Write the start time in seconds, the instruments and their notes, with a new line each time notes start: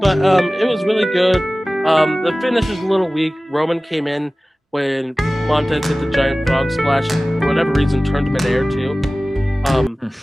0.04 steel-string acoustic guitar G2 D3 G3 B3 D4 G4, kick
0.35 steel-string acoustic guitar G3 B3 D4 G4, electric slide guitar D5
0.68 steel-string acoustic guitar G3 B3 D4 G4
1.03 electric slide guitar B4
1.34 electric slide guitar A4, kick
1.65 steel-string acoustic guitar G3 B3 D4 G4, electric slide guitar G4
1.97 steel-string acoustic guitar G3 B3 D4, electric slide guitar F#4
2.30 steel-string acoustic guitar G3 B3 D4 G4, electric slide guitar E4
2.62 kick, crash
5.18 upright bass A1, steel-string acoustic guitar A2 E3 B3 C#4 A4, electric slide guitar A4, kick, crash
5.69 upright bass C#2
5.82 steel-string acoustic guitar A2 E3 B3 C#4 A4, clap
6.14 upright bass A1, electric slide guitar C#5
6.46 steel-string acoustic guitar E3 B3 C#4 A4, electric slide guitar B4, kick
6.78 upright bass A1, steel-string acoustic guitar B3 C#4 A4, electric slide guitar A4
7.10 steel-string acoustic guitar A2 E3 B3 C#4 A4, clap
7.42 upright bass D2, steel-string acoustic guitar B3 C#4 A4, electric slide guitar G4
7.75 upright bass G1, steel-string acoustic guitar G2 D3 G3 B3 D4 G4, kick
8.26 upright bass B1
8.38 steel-string acoustic guitar G2 D3 G3 B3 D4 G4, clap
8.72 upright bass G1
9.02 steel-string acoustic guitar G3 B3 D4 G4, kick
9.35 upright bass G1, steel-string acoustic guitar G3 B3 D4 G4
9.67 upright bass B1, steel-string acoustic guitar G2 D3 G3 B3 D4 G4, clap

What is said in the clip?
but um it was really good. Um the finish was a little weak. Roman came in when Montez hit the giant frog splash and for whatever reason turned him into air too. Um